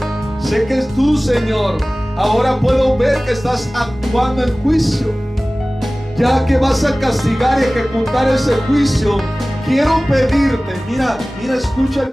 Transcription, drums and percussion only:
0.00 closed hi-hat
0.22 closed hi-hat
0.44 snare, closed hi-hat, tambourine
0.89 closed hi-hat
1.12 closed hi-hat
1.33 closed hi-hat
1.79 kick, closed hi-hat
2.24 snare, closed hi-hat, tambourine
2.68 kick, snare, closed hi-hat
3.13 closed hi-hat
3.58 closed hi-hat
3.81 closed hi-hat
4.03 snare, closed hi-hat, tambourine
4.47 kick, closed hi-hat
4.92 closed hi-hat
5.37 kick, closed hi-hat
5.81 snare, closed hi-hat, tambourine
6.26 closed hi-hat
6.49 kick
6.71 kick, closed hi-hat
7.16 closed hi-hat
7.39 closed hi-hat
7.61 snare, closed hi-hat, tambourine
8.06 closed hi-hat
8.28 closed hi-hat
8.50 closed hi-hat
8.95 kick, closed hi-hat
9.40 snare, closed hi-hat, tambourine
9.84 kick, snare, closed hi-hat
10.29 kick, closed hi-hat
10.75 closed hi-hat
10.97 closed hi-hat
11.19 snare, closed hi-hat, tambourine
11.64 kick, closed hi-hat
11.87 closed hi-hat

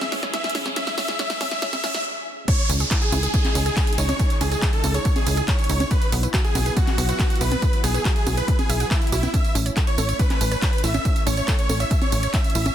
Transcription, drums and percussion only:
0.01 snare, closed hi-hat, high conga
0.12 snare, open hi-hat
0.23 snare, closed hi-hat
0.34 snare, closed hi-hat
0.44 snare, closed hi-hat
0.50 closed hi-hat
0.55 snare, open hi-hat
0.66 snare, closed hi-hat, high conga
0.76 snare, closed hi-hat
0.87 snare, closed hi-hat
0.98 snare, open hi-hat
1.08 snare, closed hi-hat
1.19 snare, closed hi-hat
1.30 snare, closed hi-hat
1.41 snare, open hi-hat, high conga
1.51 snare, closed hi-hat
1.62 snare, closed hi-hat
1.73 snare, closed hi-hat, high conga
1.84 snare, open hi-hat
1.94 snare, closed hi-hat
2.48 kick, closed hi-hat, crash, tambourine
2.59 closed hi-hat, tambourine
2.69 open hi-hat, tambourine
2.80 closed hi-hat, tambourine
2.91 kick, clap, closed hi-hat, tambourine
3.02 closed hi-hat, tambourine
3.12 open hi-hat, tambourine, high conga
3.23 closed hi-hat, tambourine
3.34 kick, closed hi-hat, tambourine
3.45 clap, closed hi-hat, tambourine, high conga
3.55 open hi-hat, tambourine
3.66 closed hi-hat, tambourine
3.77 kick, clap, closed hi-hat, tambourine
3.87 closed hi-hat, tambourine
3.93 closed hi-hat
3.98 open hi-hat, tambourine
4.09 closed hi-hat, tambourine, high conga
4.19 kick, closed hi-hat, tambourine
4.30 closed hi-hat, tambourine
4.41 open hi-hat, tambourine
4.52 closed hi-hat, tambourine
4.62 kick, clap, closed hi-hat, tambourine
4.73 closed hi-hat, tambourine
4.84 open hi-hat, tambourine, high conga
4.94 closed hi-hat, tambourine
5.05 kick, closed hi-hat, tambourine
5.16 closed hi-hat, tambourine, high conga
5.27 open hi-hat, tambourine
5.37 closed hi-hat, tambourine
5.48 kick, clap, closed hi-hat, tambourine
5.59 closed hi-hat, tambourine
5.64 closed hi-hat
5.69 open hi-hat, tambourine
5.80 closed hi-hat, tambourine, high conga
5.91 kick, closed hi-hat, tambourine
6.02 closed hi-hat, tambourine
6.12 open hi-hat, tambourine
6.23 closed hi-hat, tambourine
6.34 kick, clap, closed hi-hat, tambourine
6.45 closed hi-hat, tambourine
6.55 open hi-hat, tambourine, high conga
6.66 closed hi-hat, tambourine
6.77 kick, closed hi-hat, tambourine
6.87 clap, closed hi-hat, tambourine, high conga
6.98 open hi-hat, tambourine
7.09 closed hi-hat, tambourine
7.19 kick, clap, closed hi-hat, tambourine
7.30 closed hi-hat, tambourine
7.36 closed hi-hat
7.41 open hi-hat, tambourine
7.52 closed hi-hat, tambourine, high conga
7.62 kick, closed hi-hat, tambourine
7.73 closed hi-hat, tambourine
7.84 open hi-hat, tambourine
7.95 closed hi-hat, tambourine
8.05 kick, clap, closed hi-hat, tambourine
8.16 closed hi-hat, tambourine
8.27 open hi-hat, tambourine, high conga
8.37 closed hi-hat, tambourine
8.48 kick, closed hi-hat, tambourine
8.59 closed hi-hat, tambourine, high conga
8.70 open hi-hat, tambourine
8.80 closed hi-hat, tambourine
8.91 kick, clap, closed hi-hat, tambourine
9.02 closed hi-hat, tambourine
9.07 closed hi-hat
9.12 open hi-hat, tambourine
9.23 closed hi-hat, tambourine, high conga
9.34 kick, closed hi-hat, tambourine
9.45 closed hi-hat, tambourine
9.55 open hi-hat, tambourine
9.66 closed hi-hat, tambourine
9.77 kick, clap, closed hi-hat, tambourine
9.87 closed hi-hat, tambourine
9.98 open hi-hat, tambourine, high conga
10.09 closed hi-hat, tambourine
10.19 kick, closed hi-hat, tambourine
10.30 clap, closed hi-hat, tambourine, high conga
10.41 open hi-hat, tambourine
10.52 closed hi-hat, tambourine
10.62 kick, clap, closed hi-hat, tambourine
10.73 closed hi-hat, tambourine
10.78 closed hi-hat
10.84 open hi-hat, tambourine
10.94 closed hi-hat, tambourine, high conga
11.05 kick, closed hi-hat, tambourine
11.16 closed hi-hat, tambourine
11.27 open hi-hat, tambourine
11.37 closed hi-hat, tambourine
11.48 kick, clap, closed hi-hat, tambourine
11.59 closed hi-hat, tambourine
11.69 open hi-hat, tambourine, high conga
11.80 closed hi-hat, tambourine
11.91 kick, closed hi-hat, tambourine
12.02 closed hi-hat, tambourine, high conga
12.12 open hi-hat, tambourine
12.23 closed hi-hat, tambourine
12.34 kick, clap, closed hi-hat, tambourine
12.44 closed hi-hat, tambourine
12.50 closed hi-hat
12.55 open hi-hat, tambourine
12.66 closed hi-hat, tambourine, high conga

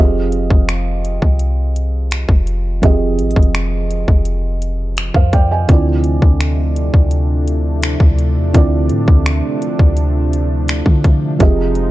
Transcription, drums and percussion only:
0.32 closed hi-hat
0.50 kick
0.69 finger snap, closed hi-hat
1.05 closed hi-hat
1.22 kick
1.39 closed hi-hat
1.76 closed hi-hat
2.11 finger snap, closed hi-hat
2.29 kick
2.47 closed hi-hat
2.83 kick, closed hi-hat
3.19 closed hi-hat
3.31 closed hi-hat
3.36 kick
3.43 closed hi-hat
3.55 finger snap, closed hi-hat
3.91 closed hi-hat
4.08 kick
4.25 closed hi-hat
4.62 closed hi-hat
4.97 finger snap, closed hi-hat
5.14 kick
5.33 kick, closed hi-hat
5.69 kick, closed hi-hat
6.04 closed hi-hat
6.22 kick
6.41 finger snap, closed hi-hat
6.76 closed hi-hat
6.94 kick
7.11 closed hi-hat
7.48 closed hi-hat
7.82 finger snap, closed hi-hat
8.00 kick
8.18 closed hi-hat
8.54 kick, closed hi-hat
8.89 closed hi-hat
9.08 kick
9.26 finger snap, closed hi-hat
9.62 closed hi-hat
9.79 kick
9.97 closed hi-hat
10.33 closed hi-hat
10.68 finger snap, closed hi-hat
10.86 kick
11.04 kick, closed hi-hat
11.40 kick, closed hi-hat
11.75 closed hi-hat

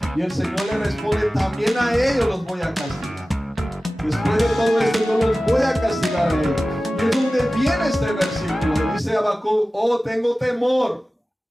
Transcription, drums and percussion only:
0.03 kick, closed hi-hat
0.30 closed hi-hat, muted conga
0.44 closed hi-hat
0.57 snare, clap, closed hi-hat, high conga
0.71 closed hi-hat
0.85 kick, closed hi-hat, low conga
0.98 closed hi-hat
1.12 kick, closed hi-hat, muted conga
1.39 kick, closed hi-hat
1.54 closed hi-hat
1.66 snare, clap, closed hi-hat, high conga
1.80 high conga
1.94 kick, closed hi-hat
2.07 closed hi-hat, high conga
2.21 kick, closed hi-hat
2.35 closed hi-hat
2.48 closed hi-hat, muted conga
2.63 closed hi-hat
2.76 snare, clap, closed hi-hat, high conga
2.90 closed hi-hat
3.04 closed hi-hat, low conga
3.17 closed hi-hat
3.30 kick, closed hi-hat, muted conga
3.58 kick, closed hi-hat
3.72 closed hi-hat
3.85 closed hi-hat, high tom, high conga
3.99 closed hi-hat, high conga
4.12 closed hi-hat, mid tom
4.25 closed hi-hat, floor tom, high conga
4.39 kick, closed hi-hat, crash
4.66 closed hi-hat, muted conga
4.81 closed hi-hat
4.94 snare, clap, closed hi-hat, high conga
5.07 closed hi-hat
5.21 kick, closed hi-hat, low conga
5.34 closed hi-hat
5.48 kick, closed hi-hat, muted conga
5.75 kick, closed hi-hat
5.90 closed hi-hat
6.03 snare, clap, closed hi-hat, high conga
6.17 high conga
6.30 kick, closed hi-hat
6.44 closed hi-hat, high conga
6.58 kick, closed hi-hat
6.85 closed hi-hat, muted conga
6.99 closed hi-hat
7.12 snare, clap, closed hi-hat, high conga
7.25 closed hi-hat
7.39 closed hi-hat, muted conga, low conga
7.53 closed hi-hat
7.66 kick, closed hi-hat, muted conga
7.94 kick, closed hi-hat
8.08 closed hi-hat
8.21 snare, clap, closed hi-hat, high conga
8.34 high conga
8.48 closed hi-hat
8.61 kick, closed hi-hat, high conga
8.76 kick, closed hi-hat

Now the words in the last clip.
Y el Señor le responde, también a ellos los voy a castigar. Después de todo esto yo los voy a castigar a ellos. Y es donde viene este versículo. Y dice Habacuc, oh, tengo temor.